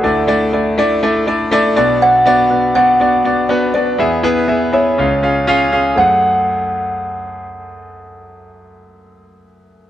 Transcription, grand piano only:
<<
  \new Staff \with { instrumentName = "Grand piano" } { \time 4/4 \key fis \minor \tempo 4 = 121 <a d' e' d''>8 <a d' e' d''>8 <a d' e' d''>8 <a d' e' d''>8 <a d' e' d''>8 <a d' e' d''>8 <a d' e' d''>8 <b d' fis' d''>8~ | <b d' fis' d''>8 <b d' fis' d''>8 <b d' fis' b'>8 <b d' fis' d''>8 <b d' fis' d''>8 <b d' fis' d''>8 <b d' fis' b'>8 <b d' fis' d''>8 | <b e' gis' e''>8 <b e' gis' b'>8 <b e' gis' e''>8 <b e' gis' e''>8 <cis' eis' gis' eis''>8 <cis' eis' gis' eis''>8 <cis' eis' gis' eis''>8 <cis' eis' gis' eis''>8 | <a gis' fis''>1~ |
<a gis' fis''>1 | }
  \new Staff \with { instrumentName = "Grand piano" } { \clef bass \time 4/4 \key fis \minor <d, d>2.~ <d, d>8 <b,, b,>8~ | <b,, b,>2.~ <b,, b,>8 r8 | <e, e>2 <cis, cis>2 | fis,1~ |
fis,1 | }
>>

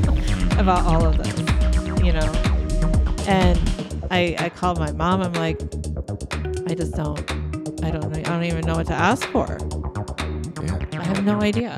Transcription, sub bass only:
\new Staff \with { instrumentName = "Sub bass" } { \clef bass \time 4/4 \key ees \minor \tempo 4 = 124 ees,,8 r16 ees,,16 r8 ees,,8 r16 ees,,16 r8 bes,,8 r8 | ees,,8 r16 ees,,16 r8 ees,,8 r16 ees,,16 r8 ees,,8 r8 | r1 | r1 |
r1 | r1 | }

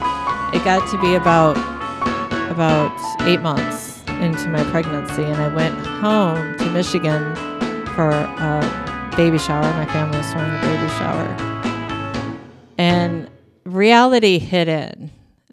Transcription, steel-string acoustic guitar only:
\new Staff \with { instrumentName = "Steel-string acoustic guitar" } { \time 4/4 \key a \major \tempo 4 = 119 <cis eis gis cis' eis' b'>8 <gis eis' b'>8 <gis cis' eis' b'>8 <gis cis' eis' b'>8 <cis eis gis cis' eis' b'>8 <gis cis' eis' b'>8 <gis cis' eis' b'>8 <gis cis' eis' b'>8 | <fis a e' fis' cis''>8 <e' fis' cis''>8 r16 <a e' fis' cis''>8 r8 <e a d' a' b'>8 r16 <a d' a' b'>8 r8 | <d fis a d' fis' cis''>8 <a d' fis' cis''>8 <d fis a d' fis' cis''>8 <a d' fis' cis''>8 <a d' fis' cis''>8 <a d' fis' cis''>8 <d fis a d' fis' cis''>8 <d' a' b'>8 | <e a d' a' b'>8 <d' a' b'>8 <e a d' a' b'>8 <d' a' b'>8 <a d' a' b'>8 <d' a' b'>8 <e a d' a' b'>8 <gis cis' eis' b'>8 |
<cis eis gis cis' eis' b'>8 <gis cis' eis' b'>8 <cis eis gis cis' eis' b'>8 <gis cis' eis' b'>8 <gis cis' eis' b'>8 <gis cis' eis' b'>8 <cis eis gis cis' eis' b'>8 <gis cis' eis' b'>8 | <a, e gis cis' e'>8 <gis cis' e'>8 <a, e gis cis' e'>8 <gis cis' e'>8 <e gis cis' e'>8 <gis cis' e'>8 <a, e gis cis' e'>8 <gis cis' e'>8 | <a, e gis cis' e'>8 r4 <a, e gis cis' e'>8 r2 | }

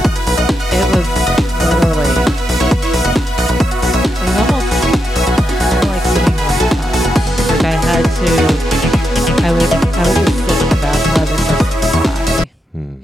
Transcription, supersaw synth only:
\new Staff \with { instrumentName = "Supersaw synth" } { \time 4/4 \key b \mixolydian \tempo 4 = 135 <dis'' fis''>16 b'16 b'16 <dis'' fis''>16 b'16 <dis'' fis''>16 b'16 b'16 <cis'' e''>16 b'16 b'16 <b' dis''>16 b'16 b'16 <dis'' fis''>16 b'16 | <cis'' e''>16 b'16 b'16 b'16 <cis'' e''>16 b'16 b'16 <e' cis''>16 b'16 <e' cis''>16 b'16 <dis'' fis''>16 b'16 b'16 <dis'' fis''>16 b'16 | <cis'' e''>16 fis'16 fis'16 <cis'' e''>16 fis'16 <cis'' e''>16 fis'16 fis'16 <b' dis''>16 fis'16 fis'16 <e' cis''>16 fis'16 fis'16 <cis'' e''>16 fis'16 | <b' dis''>16 fis'16 fis'16 fis'16 <b' dis''>16 fis'16 fis'16 <gis' b'>16 fis'16 <gis' b'>16 fis'16 <fis' a'>16 fis'16 fis'16 <fis' a'>16 fis'16 |
<e' gis'>16 b16 b16 <cis' a'>16 b16 <e' gis'>16 b16 b16 <e' gis'>16 b16 b16 <dis' fis'>16 b16 b16 <cis' a'>16 b16 | <e' gis'>16 b16 b16 b16 <e' gis'>16 b16 b16 <cis' e'>16 b16 <cis' e'>16 b16 <e' gis'>16 b16 b16 <cis' a'>16 b16 | <cis'' e''>16 e'16 e'16 <cis'' e''>16 e'16 <cis'' e''>16 e'16 e'16 <b' dis''>16 e'16 e'16 <e' cis''>16 r16 e'16 <cis'' e''>16 e'16 | }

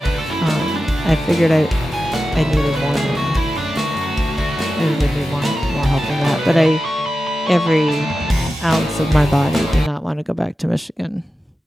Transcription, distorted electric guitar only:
\new Staff \with { instrumentName = "Distorted electric guitar" } { \clef bass \time 4/4 \key d \lydian \tempo 4 = 146 <d a d'>2~ <d a d'>8 <d a d'>8 <d a d'>4 | <e, b, e>2~ <e, b, e>8 <e, b, e>8 <e, b, e>4 | <d a d'>2~ <d a d'>8 <d a d'>8 <d a d'>4 | <b, fis b>2~ <b, fis b>8 <b, fis b>8 <b, fis b>4 |
<d a d'>2~ <d a d'>8 <d a d'>8 <d a d'>4 | e,8 r8 a,4 g,4 a,8 d8 | }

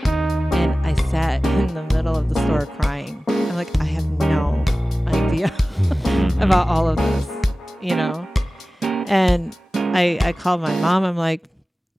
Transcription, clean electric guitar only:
\new Staff \with { instrumentName = "Clean electric guitar" } { \time 4/4 \key bes \dorian \tempo 4 = 65 r8 <bes des' g' bes'>8 r8 <bes des' g' bes'>8 r8 <aes des' f' bes'>8 r8 <aes des' f' bes'>8 | r8 <g des' ees' bes'>8 r8 <g des' ees' bes'>8 r8 <aes des' f' bes'>8 r8 <aes des' f' bes'>8 | r8 <bes des' g' bes'>8 r8 <bes des' g' bes'>8 r8 <aes des' f' bes'>8 r8 <aes des' f' bes'>8 | }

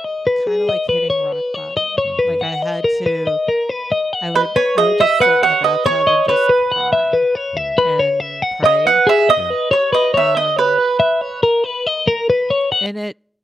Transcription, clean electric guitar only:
\new Staff \with { instrumentName = "Clean electric guitar" } { \time 5/4 \key e \lydian \tempo 4 = 140 dis''8 b'8 gis'8 dis''8 b'8 cis''8 b'8 cis''8 dis''8 cis''8 | b'8 fis''8 dis''8 ais'8 b'8 dis''8 ais'8 b'8 dis''8 fis''8 | dis''8 b'8 gis'8 dis''8 b'8 cis''8 b'8 cis''8 dis''8 cis''8 | b'8 fis''8 e''8 b'8 cis''8 e''8 b'8 cis''8 e''8 fis''8 |
dis''8 b'8 gis'8 dis''8 b'8 cis''8 b'8 cis''8 dis''8 cis''8 | b'8 e''8 cis''8 ais'8 b'8 dis''8 ais'8 b'8 cis''8 fis''8 | }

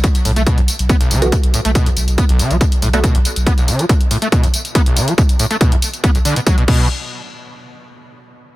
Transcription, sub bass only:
\new Staff \with { instrumentName = "Sub bass" } { \clef bass \time 4/4 \key b \minor \tempo 4 = 140 r8 b,,16 b,,16 r16 b,,16 r16 b,,16 r8 b,,16 b,,16 r16 b,,16 r16 b,,16 | r8 b,,16 b,,16 r16 b,,16 r16 b,,16 r8 b,,16 b,,16 r16 b,,16 r16 b,,16 | r1 | r1 |
r1 | }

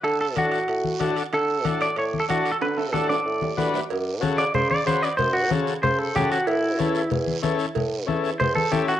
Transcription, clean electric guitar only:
\new Staff \with { instrumentName = "Clean electric guitar" } { \time 4/4 \key d \major \tempo 4 = 186 a'8 a'8 fis'2~ fis'8 r8 | a'4. d''8 \tuplet 3/2 { cis''8. r16 a'8 fis'4 a'8 } | b'8 a'8 a'8 d''2 r8 | r4. d''8 c''8 d''8 c''8 d''8 |
c''8 fis'8 r4 c''8 a'8 g'8 fis'8 | e'2 r2 | r2 c''8 a'8 g'8 fis'8 | }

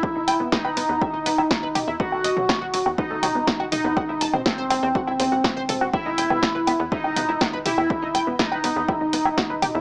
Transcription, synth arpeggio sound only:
\new Staff \with { instrumentName = "Synth arpeggio sound" } { \time 4/4 \key e \minor \tempo 4 = 122 <e' e''>16 <dis' dis''>16 <g'' g'''>16 <b b'>16 <b b'>16 <b' b''>16 <b b'>16 <b b'>16 <e' e''>16 <dis' dis''>16 <b b'>16 <e' e''>16 <fis' fis''>16 <b' b''>16 <g' g''>16 <e' e''>16 | <b b'>16 <a a'>16 <dis'' dis'''>16 <fis fis'>16 <fis fis'>16 <fis' fis''>16 <fis fis'>16 <fis fis'>16 <b b'>16 <a a'>16 <fis fis'>16 <b b'>16 <b b'>16 <fis' fis''>16 <dis' dis''>16 <b b'>16 | <fis' fis''>16 <e' e''>16 <a'' a'''>16 <c' c''>16 <c' c''>16 <c'' c'''>16 <c' c''>16 <c' c''>16 <fis' fis''>16 <e' e''>16 <c' c''>16 <fis' fis''>16 <fis' fis''>16 <c'' c'''>16 <a' a''>16 <fis' fis''>16 | <e' e''>16 <dis' dis''>16 <g'' g'''>16 <b b'>16 <e' e''>16 <b' b''>16 <b b'>16 <b b'>16 <e' e''>16 <dis' dis''>16 <b b'>16 <e' e''>16 <fis' fis''>16 <b' b''>16 <g' g''>16 <e' e''>16 |
<e' e''>16 <dis' dis''>16 <g'' g'''>16 <b b'>16 <e' e''>16 <b' b''>16 <b b'>16 <b b'>16 <e' e''>16 <dis' dis''>16 <b b'>16 <e' e''>16 <fis' fis''>16 <b' b''>16 <g' g''>16 <e' e''>16 | }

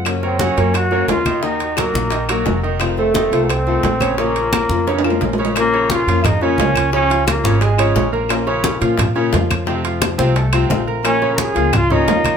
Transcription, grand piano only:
\new Staff \with { instrumentName = "Grand piano" } { \time 4/4 \key bes \minor \tempo 4 = 175 ges''8 <bes bes' des''>8 <ges ges' ges''>8 <bes bes' des''>4 <bes bes' des''>4 <ees ees' ees''>8 | <ees ees' ees''>4 <ges ges' bes'>4 <ees ees' ees''>8 <ges ges' bes'>4 <ees ees' ees''>8~ | <ees ees' ees''>8 <a a' c''>8 <ees ees' ees''>8 <a a' c''>4 <a a' c''>4 <des des' des''>8 | <des des' des''>4 <f f' bes'>4 <des des' des''>8 <f f' bes'>4 <des des' des''>8 |
r8 <des des' des''>4 <f f' f''>4 <des des' des''>8 <f f' f''>4 | <des des' des''>8 <f f' f''>4 <des des' des''>8 <aes aes' aes''>8 <des des' des''>4 <bes bes' bes''>8~ | <bes bes' bes''>8 <des des' des''>4 <f f' f''>4 <des des' des''>8 <f f' f''>4 | <c c' c''>8 <f f' f''>4 <c c' c''>8 <a a' a''>8 <c c' c''>4 <bes' bes''>8~ |
<bes' bes''>8 <des des' des''>4 <f f' f''>4 <des des' des''>8 <f f' f''>4 | }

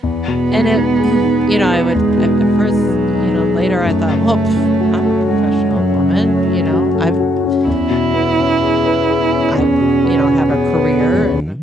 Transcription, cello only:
\new Staff \with { instrumentName = "Cello" } { \time 4/4 \key e \major \tempo 4 = 63 b2 gis4 fis4 | a4. gis8 fis4. r8 | e'2 cis'4 b4 | }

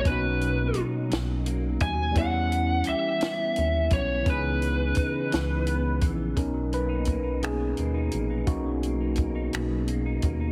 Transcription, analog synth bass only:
\new Staff \with { instrumentName = "Analog synth bass" } { \clef bass \time 6/8 \key b \major \tempo 4. = 57 b,,4 b,,8 b,,4 dis,8 | e,4 dis,8 r8 dis,8 b,,8 | cis,4 cis,8 cis,4 ais,,8 | b,,2 dis,8 ais,,8 |
b,,4. b,,4 dis,8 | }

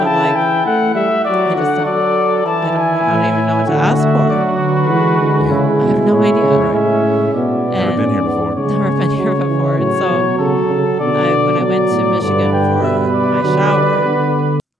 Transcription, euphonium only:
\new Staff \with { instrumentName = "Euphonium" } { \clef bass \time 4/4 \key d \major \tempo 4 = 99 cis8 e8 a8 g8 fis8 d8 fis4 | e4. r8 a4 fis4 | gis1 | b4 cis'8 b8 gis4 fis8 e8 |
fis2 d4 fis4 | \key g \lydian d4 g4 fis8 g8 b8 r8 | }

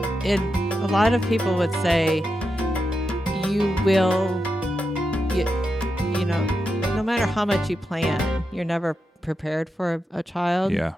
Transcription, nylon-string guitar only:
\new Staff \with { instrumentName = "Nylon-string guitar" } { \time 4/4 \key c \minor \tempo 4 = 176 <c ees bes c' g'>4 <ees bes c' g'>4 r8 <ees bes c' g'>8 <ees bes c' g'>8 <ees bes c' g'>8 | <g b f'>4 <g b f'>4 r8 <b f'>8 <g b f'>8 <b f'>8 | <c ees bes c' g'>4 <ees bes c' g'>4 r8 <ees bes c' g'>8 <ees bes c' g'>8 <ees bes c' g'>8 | <g b f'>4 <g b f'>4 r8 <b f'>8 <g b f'>8 <b f'>8 |
<c ees bes c' g'>4 <ees bes c' g'>4 r8 <ees bes c' g'>8 <ees bes c' g'>8 <ees bes c' g'>8 | <g b d'>8 r8 <g b d'>8 r8 <g b d'>8 r4 <g b d'>8 | <c ees bes c' g'>8 r2. r8 | }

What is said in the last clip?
it a lot of people would say you will you you know no matter how much you plan you're never prepared for a, a child Yeah.